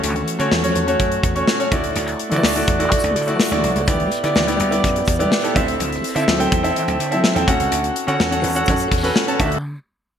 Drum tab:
HH |xxxx-xxxxxxx-xxx|xxxx-xxxxxxx-xxx|xxxx-xxxxxxx-xxx|xxxx-xxxxxxx-xxx|
SD |----o-------o---|----o-------o---|----o-------o---|----o-------o---|
BD |--------o-o---o-|------o-o-------|o-------o-o---o-|------o-------o-|

HH |xxxx-xxxxxxx-xxx|
SD |----o-------o---|
BD |--------o-o---o-|